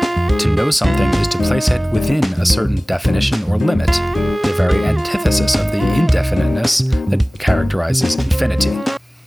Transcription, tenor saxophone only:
0, 0, Header, 1, 2, 480
1, 0, Start_track
1, 0, Key_signature, -4, "minor"
1, 0, Tempo, 553506
1, 1451, Time_signature, 4, 2, 24, 8
1, 7781, End_track
2, 0, Start_track
2, 0, Title_t, "Tenor saxophone"
2, 0, Program_c, 0, 66
2, 0, Note_on_c, 0, 65, 116
2, 254, Note_on_c, 0, 68, 117
2, 267, Note_off_c, 0, 65, 0
2, 489, Note_off_c, 0, 68, 0
2, 494, Note_on_c, 0, 68, 105
2, 602, Note_off_c, 0, 68, 0
2, 738, Note_on_c, 0, 65, 106
2, 1212, Note_on_c, 0, 63, 90
2, 1225, Note_off_c, 0, 65, 0
2, 1930, Note_off_c, 0, 63, 0
2, 3365, Note_on_c, 0, 65, 110
2, 3592, Note_on_c, 0, 68, 123
2, 3605, Note_off_c, 0, 65, 0
2, 4060, Note_off_c, 0, 68, 0
2, 4065, Note_on_c, 0, 68, 107
2, 4306, Note_on_c, 0, 65, 99
2, 4319, Note_off_c, 0, 68, 0
2, 4542, Note_on_c, 0, 63, 92
2, 4555, Note_off_c, 0, 65, 0
2, 5025, Note_on_c, 0, 65, 102
2, 5038, Note_off_c, 0, 63, 0
2, 5269, Note_on_c, 0, 63, 80
2, 5282, Note_off_c, 0, 65, 0
2, 5759, Note_off_c, 0, 63, 0
2, 7217, Note_on_c, 0, 60, 77
2, 7582, Note_on_c, 0, 61, 77
2, 7595, Note_off_c, 0, 60, 0
2, 7690, Note_off_c, 0, 61, 0
2, 7696, Note_on_c, 0, 61, 88
2, 7781, Note_off_c, 0, 61, 0
2, 7781, End_track
0, 0, End_of_file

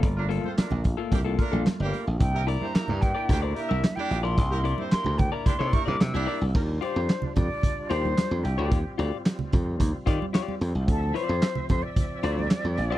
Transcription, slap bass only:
0, 0, Header, 1, 3, 480
1, 0, Start_track
1, 0, Tempo, 542005
1, 28, Time_signature, 4, 2, 24, 8
1, 11492, End_track
2, 0, Start_track
2, 0, Title_t, "Slap bass"
2, 0, Program_c, 0, 36
2, 26, Note_on_c, 0, 31, 107
2, 334, Note_off_c, 0, 31, 0
2, 632, Note_on_c, 0, 34, 86
2, 836, Note_off_c, 0, 34, 0
2, 990, Note_on_c, 0, 36, 87
2, 1195, Note_off_c, 0, 36, 0
2, 1352, Note_on_c, 0, 34, 85
2, 1454, Note_off_c, 0, 34, 0
2, 1593, Note_on_c, 0, 31, 95
2, 1694, Note_off_c, 0, 31, 0
2, 1836, Note_on_c, 0, 34, 79
2, 1937, Note_off_c, 0, 34, 0
2, 1955, Note_on_c, 0, 36, 103
2, 2260, Note_off_c, 0, 36, 0
2, 2561, Note_on_c, 0, 43, 93
2, 2762, Note_off_c, 0, 43, 0
2, 2915, Note_on_c, 0, 38, 95
2, 3119, Note_off_c, 0, 38, 0
2, 3283, Note_on_c, 0, 36, 89
2, 3381, Note_off_c, 0, 36, 0
2, 3638, Note_on_c, 0, 34, 88
2, 3739, Note_off_c, 0, 34, 0
2, 3760, Note_on_c, 0, 34, 77
2, 3879, Note_off_c, 0, 34, 0
2, 3879, Note_on_c, 0, 36, 106
2, 4184, Note_off_c, 0, 36, 0
2, 4479, Note_on_c, 0, 38, 94
2, 4682, Note_off_c, 0, 38, 0
2, 4962, Note_on_c, 0, 48, 99
2, 5062, Note_off_c, 0, 48, 0
2, 5205, Note_on_c, 0, 48, 106
2, 5303, Note_off_c, 0, 48, 0
2, 5322, Note_on_c, 0, 48, 89
2, 5422, Note_off_c, 0, 48, 0
2, 5441, Note_on_c, 0, 36, 93
2, 5541, Note_off_c, 0, 36, 0
2, 5680, Note_on_c, 0, 36, 80
2, 5781, Note_off_c, 0, 36, 0
2, 5800, Note_on_c, 0, 39, 111
2, 6003, Note_off_c, 0, 39, 0
2, 6165, Note_on_c, 0, 41, 92
2, 6263, Note_off_c, 0, 41, 0
2, 6523, Note_on_c, 0, 41, 90
2, 6623, Note_off_c, 0, 41, 0
2, 7001, Note_on_c, 0, 39, 100
2, 7203, Note_off_c, 0, 39, 0
2, 7361, Note_on_c, 0, 41, 93
2, 7461, Note_off_c, 0, 41, 0
2, 7481, Note_on_c, 0, 36, 101
2, 7581, Note_off_c, 0, 36, 0
2, 7603, Note_on_c, 0, 38, 94
2, 7721, Note_off_c, 0, 38, 0
2, 7721, Note_on_c, 0, 39, 97
2, 7821, Note_off_c, 0, 39, 0
2, 7960, Note_on_c, 0, 38, 96
2, 8061, Note_off_c, 0, 38, 0
2, 8442, Note_on_c, 0, 41, 89
2, 8644, Note_off_c, 0, 41, 0
2, 8678, Note_on_c, 0, 39, 100
2, 8779, Note_off_c, 0, 39, 0
2, 8916, Note_on_c, 0, 51, 94
2, 9018, Note_off_c, 0, 51, 0
2, 9398, Note_on_c, 0, 41, 98
2, 9499, Note_off_c, 0, 41, 0
2, 9520, Note_on_c, 0, 36, 83
2, 9636, Note_off_c, 0, 36, 0
2, 9636, Note_on_c, 0, 38, 112
2, 9840, Note_off_c, 0, 38, 0
2, 10000, Note_on_c, 0, 41, 95
2, 10100, Note_off_c, 0, 41, 0
2, 10361, Note_on_c, 0, 41, 88
2, 10460, Note_off_c, 0, 41, 0
2, 10836, Note_on_c, 0, 38, 91
2, 11040, Note_off_c, 0, 38, 0
2, 11201, Note_on_c, 0, 41, 88
2, 11300, Note_off_c, 0, 41, 0
2, 11319, Note_on_c, 0, 34, 86
2, 11439, Note_off_c, 0, 34, 0
2, 11439, Note_on_c, 0, 36, 80
2, 11492, Note_off_c, 0, 36, 0
2, 11492, End_track
3, 0, Start_track
3, 0, Title_t, "Muted slap bass strokes"
3, 514, Note_on_c, 9, 29, 49
3, 602, Note_off_c, 9, 29, 0
3, 1473, Note_on_c, 9, 29, 48
3, 1561, Note_off_c, 9, 29, 0
3, 2436, Note_on_c, 9, 29, 46
3, 2525, Note_off_c, 9, 29, 0
3, 4363, Note_on_c, 9, 29, 47
3, 4452, Note_off_c, 9, 29, 0
3, 6405, Note_on_c, 9, 29, 48
3, 6494, Note_off_c, 9, 29, 0
3, 10237, Note_on_c, 9, 29, 45
3, 10325, Note_off_c, 9, 29, 0
3, 11492, End_track
0, 0, End_of_file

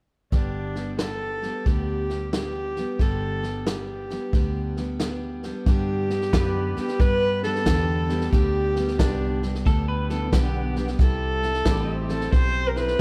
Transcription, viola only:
0, 0, Header, 1, 2, 480
1, 0, Start_track
1, 0, Key_signature, 1, "major"
1, 0, Tempo, 667408
1, 230, Time_signature, 4, 2, 24, 8
1, 9356, End_track
2, 0, Start_track
2, 0, Title_t, "Viola"
2, 0, Program_c, 0, 41
2, 231, Note_on_c, 0, 62, 81
2, 682, Note_off_c, 0, 62, 0
2, 718, Note_on_c, 0, 69, 95
2, 1201, Note_on_c, 0, 67, 91
2, 1212, Note_off_c, 0, 69, 0
2, 1677, Note_off_c, 0, 67, 0
2, 1681, Note_on_c, 0, 67, 95
2, 2162, Note_on_c, 0, 69, 88
2, 2172, Note_off_c, 0, 67, 0
2, 2633, Note_on_c, 0, 67, 76
2, 2644, Note_off_c, 0, 69, 0
2, 3593, Note_off_c, 0, 67, 0
2, 4090, Note_on_c, 0, 67, 104
2, 4844, Note_off_c, 0, 67, 0
2, 4878, Note_on_c, 0, 67, 105
2, 5036, Note_on_c, 0, 71, 127
2, 5047, Note_off_c, 0, 67, 0
2, 5345, Note_off_c, 0, 71, 0
2, 5349, Note_on_c, 0, 69, 112
2, 5964, Note_off_c, 0, 69, 0
2, 5986, Note_on_c, 0, 67, 108
2, 6465, Note_on_c, 0, 62, 83
2, 6476, Note_off_c, 0, 67, 0
2, 6946, Note_off_c, 0, 62, 0
2, 7917, Note_on_c, 0, 69, 105
2, 8609, Note_off_c, 0, 69, 0
2, 8631, Note_on_c, 0, 67, 66
2, 8702, Note_on_c, 0, 69, 100
2, 8713, Note_off_c, 0, 67, 0
2, 8868, Note_off_c, 0, 69, 0
2, 8872, Note_on_c, 0, 72, 125
2, 9122, Note_on_c, 0, 70, 68
2, 9133, Note_off_c, 0, 72, 0
2, 9180, Note_on_c, 0, 71, 115
2, 9191, Note_off_c, 0, 70, 0
2, 9356, Note_off_c, 0, 71, 0
2, 9356, End_track
0, 0, End_of_file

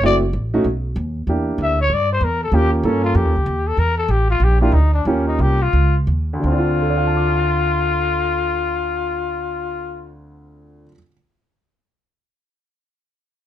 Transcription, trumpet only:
0, 0, Header, 1, 2, 480
1, 0, Start_track
1, 0, Key_signature, -1, "minor"
1, 0, Tempo, 313152
1, 46, Time_signature, 4, 2, 24, 8
1, 6766, Tempo, 329670
1, 8686, Tempo, 366077
1, 18826, End_track
2, 0, Start_track
2, 0, Title_t, "Trumpet"
2, 0, Program_c, 0, 56
2, 87, Note_on_c, 0, 74, 93
2, 254, Note_off_c, 0, 74, 0
2, 2483, Note_on_c, 0, 76, 82
2, 2742, Note_off_c, 0, 76, 0
2, 2773, Note_on_c, 0, 73, 92
2, 2964, Note_on_c, 0, 74, 92
2, 2987, Note_off_c, 0, 73, 0
2, 3242, Note_off_c, 0, 74, 0
2, 3256, Note_on_c, 0, 72, 81
2, 3433, Note_on_c, 0, 70, 78
2, 3456, Note_off_c, 0, 72, 0
2, 3717, Note_off_c, 0, 70, 0
2, 3727, Note_on_c, 0, 69, 79
2, 3908, Note_on_c, 0, 67, 85
2, 3931, Note_off_c, 0, 69, 0
2, 4183, Note_off_c, 0, 67, 0
2, 4192, Note_on_c, 0, 58, 46
2, 4383, Note_on_c, 0, 61, 68
2, 4406, Note_off_c, 0, 58, 0
2, 4650, Note_off_c, 0, 61, 0
2, 4659, Note_on_c, 0, 65, 83
2, 4835, Note_on_c, 0, 67, 74
2, 4858, Note_off_c, 0, 65, 0
2, 5632, Note_on_c, 0, 69, 88
2, 5655, Note_off_c, 0, 67, 0
2, 5808, Note_on_c, 0, 70, 96
2, 5831, Note_off_c, 0, 69, 0
2, 6086, Note_off_c, 0, 70, 0
2, 6095, Note_on_c, 0, 69, 85
2, 6290, Note_on_c, 0, 67, 76
2, 6313, Note_off_c, 0, 69, 0
2, 6586, Note_off_c, 0, 67, 0
2, 6594, Note_on_c, 0, 65, 81
2, 6796, Note_on_c, 0, 67, 83
2, 6818, Note_off_c, 0, 65, 0
2, 7050, Note_off_c, 0, 67, 0
2, 7058, Note_on_c, 0, 65, 74
2, 7228, Note_on_c, 0, 63, 67
2, 7250, Note_off_c, 0, 65, 0
2, 7520, Note_off_c, 0, 63, 0
2, 7528, Note_on_c, 0, 62, 75
2, 7712, Note_on_c, 0, 61, 66
2, 7734, Note_off_c, 0, 62, 0
2, 8009, Note_off_c, 0, 61, 0
2, 8022, Note_on_c, 0, 63, 76
2, 8214, Note_on_c, 0, 67, 83
2, 8236, Note_off_c, 0, 63, 0
2, 8526, Note_on_c, 0, 65, 75
2, 8548, Note_off_c, 0, 67, 0
2, 8983, Note_off_c, 0, 65, 0
2, 9628, Note_on_c, 0, 65, 87
2, 14471, Note_off_c, 0, 65, 0
2, 18826, End_track
0, 0, End_of_file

